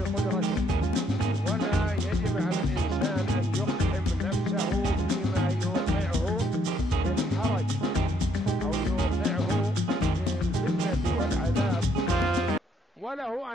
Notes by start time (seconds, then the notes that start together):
0.05 G3, closed hi-hat, shekere
0.17 A#2 G#3 D#4 G4, muted clean electric guitar stroke, closed hi-hat, shekere
0.31 F3 G#3, shekere
0.42 D#3 G#3 C4 G4, open hi-hat, shekere
0.56 G3, muted clean electric guitar stroke, kick, closed hi-hat, high conga, shekere
0.69 D#2 D#3 A#3 C#4 G#4, kick, closed hi-hat, shekere
0.81 G#3 C#4 F4, muted clean electric guitar stroke, closed hi-hat, low conga, shekere
0.93 F3, muted clean electric guitar stroke, snare, closed hi-hat, high conga, shekere
1.08 G#2, snare, closed hi-hat, shekere
1.19 G#2 D#3 A#3 C#4 G#4, muted clean electric guitar stroke, closed hi-hat, high conga, shekere
1.34 muted clean electric guitar stroke, closed hi-hat, shekere
1.46 F3, muted clean electric guitar stroke, closed hi-hat, high conga, shekere
1.59 G#3 A#3 C#4 F4 G#4, muted fingered electric bass stroke, snare, closed hi-hat, shekere
1.72 F2 D#3 G#3 C4 G4, kick, closed hi-hat, low conga, shekere
1.85 muted clean electric guitar stroke, high conga, shekere
1.98 muted clean electric guitar stroke, snare, closed hi-hat, high conga, low conga, shekere
2.12 F3, kick, snare, closed hi-hat, shekere
2.23 A#2 G#3 D#4 G4, muted clean electric guitar stroke, closed hi-hat, high conga, shekere
2.38 D#3 F3, shekere
2.51 D#3 G#3 C4 G4, open hi-hat, shekere
2.63 C#3, muted clean electric guitar stroke, kick, high conga, shekere
2.76 D#2 D#3 A#3 C#4 G#4, closed hi-hat, high conga, shekere
2.89 G#3 C#4 F4, muted clean electric guitar stroke, shekere
3.01 D#3, muted clean electric guitar stroke, snare, closed hi-hat, high conga, shekere
3.15 G#2, snare, closed hi-hat, shekere
3.27 G#2 C3 D#3 A#3 C#4 G#4, closed hi-hat, high conga, shekere
3.41 muted clean electric guitar stroke, shekere
3.54 C#3, muted clean electric guitar stroke, closed hi-hat, high conga, shekere
3.66 G#3 A#3 C#4 F4 G#4, muted fingered electric bass stroke, snare, closed hi-hat, shekere
3.80 F2 D#3 G#3 C4 G4, kick, closed hi-hat, low conga, shekere
3.94 muted clean electric guitar stroke, high conga, shekere
4.06 muted clean electric guitar stroke, kick, snare, closed hi-hat, high conga, low conga, shekere
4.20 G3, closed hi-hat, shekere
4.32 A#2 G#3 D#4 G4, muted clean electric guitar stroke, closed hi-hat, shekere
4.46 F3 G#3, shekere
4.57 D#3 G#3 C4 G4, open hi-hat, shekere
4.71 G3, muted clean electric guitar stroke, kick, closed hi-hat, high conga, shekere
4.84 D#2 D#3 A#3 C#4 G#4, kick, closed hi-hat, high conga, shekere
4.97 G#3 C#4 F4, muted clean electric guitar stroke, closed hi-hat, low conga, shekere
5.10 F3, muted clean electric guitar stroke, snare, closed hi-hat, high conga, shekere
5.23 G#2, snare, closed hi-hat, shekere
5.35 G#2 D#3 A#3 C#4 G#4, closed hi-hat, high conga, shekere
5.49 muted clean electric guitar stroke, closed hi-hat, shekere
5.61 F3, muted clean electric guitar stroke, closed hi-hat, shekere
5.74 G#3 A#3 C#4 F4 G#4, muted fingered electric bass stroke, snare, closed hi-hat, shekere
5.87 F2 D#3 G#3 C4 G4, kick, snare, closed hi-hat, low conga, shekere
6.00 muted clean electric guitar stroke, snare, high conga, shekere
6.13 muted clean electric guitar stroke, kick, closed hi-hat, high conga, low conga, shekere
6.26 F3, closed hi-hat, shekere
6.39 A#2 G#3 D#4 G4, muted clean electric guitar stroke, closed hi-hat, high conga, shekere
6.52 D#3 F3, shekere
6.65 D#3 G#3 C4 G4, open hi-hat, shekere
6.79 muted clean electric guitar stroke, kick, high conga, shekere
6.91 D#2 D#3 A#3 C#4 G#4, kick, closed hi-hat, shekere
7.04 G#3 C#4 F4, muted clean electric guitar stroke, low conga, shekere
7.17 D#3, muted clean electric guitar stroke, snare, closed hi-hat, high conga, shekere
7.30 G#2, snare, closed hi-hat, shekere
7.43 G#2 C3 D#3 A#3 C#4 G#4, closed hi-hat, high conga, shekere
7.57 muted clean electric guitar stroke, shekere
7.69 C#3, muted clean electric guitar stroke, closed hi-hat, shekere
7.81 G#3 A#3 C#4 F4 G#4, muted fingered electric bass stroke, snare, closed hi-hat, shekere
7.95 F2 D#3 G#3 C4 G4, kick, closed hi-hat, low conga, shekere
8.08 muted clean electric guitar stroke, high conga, shekere
8.21 muted clean electric guitar stroke, kick, closed hi-hat, high conga, low conga, shekere
8.34 G3, snare, closed hi-hat, shekere
8.46 A#2 G#3 D#4 G4, muted clean electric guitar stroke, closed hi-hat, high conga, shekere
8.59 A#1 G#3, shekere
8.72 D#3 G#3 C4 G4, open hi-hat, shekere
8.85 G3, muted clean electric guitar stroke, kick, closed hi-hat, high conga, shekere
8.98 D#2 D#3 A#3 C#4 G#4, kick, closed hi-hat, high conga, shekere
9.10 G#3 C#4 F4, muted clean electric guitar stroke, closed hi-hat, shekere
9.23 F3, muted clean electric guitar stroke, snare, closed hi-hat, high conga, shekere
9.37 G#2, snare, closed hi-hat, shekere
9.49 G#2 D#3 A#3 C#4 G#4, closed hi-hat, high conga, shekere
9.62 muted clean electric guitar stroke, closed hi-hat, shekere
9.76 F3, muted clean electric guitar stroke, closed hi-hat, shekere
9.88 G#3 A#3 C#4 F4 G#4, muted fingered electric bass stroke, snare, closed hi-hat, shekere
10.01 F2 D#3 G#3 C4 G4, kick, closed hi-hat, low conga, shekere
10.15 muted clean electric guitar stroke, high conga, shekere
10.27 muted clean electric guitar stroke, closed hi-hat, high conga, low conga, shekere
10.41 F3, kick, closed hi-hat, shekere
10.53 A#2 G#3 D#4 G4, muted clean electric guitar stroke, closed hi-hat, high conga, shekere
10.67 D#3 F3, snare, shekere
10.78 D#3 G#3 C4 G4, open hi-hat, shekere
10.91 C#3, muted clean electric guitar stroke, kick, high conga, shekere
11.04 D#2 A#3 C#4 G#4, high tom, shekere
11.17 G#3 C#4 F4, muted clean electric guitar stroke, snare, low conga, shekere
11.29 D#3, muted clean electric guitar stroke, kick, high conga, shekere
11.44 G#2, kick, high conga, shekere
11.55 G#2 C3 A#3 C#4 G#4, snare, high conga, shekere
11.69 muted clean electric guitar stroke, snare, low conga, shekere
11.82 C#3, muted clean electric guitar stroke, kick, low conga, shekere
11.95 G#3 C#4 G#4, snare, low conga, shekere
12.07 F2 D#3 F3 G#3 C4 F4 G4, muted clean electric guitar stroke, kick, crash, low conga, shekere
12.22 snare, high conga
12.34 muted clean electric guitar stroke, snare, closed hi-hat, shekere
12.47 D#3 G3 G#3 C4 D#4 G4, closed hi-hat, high conga, shekere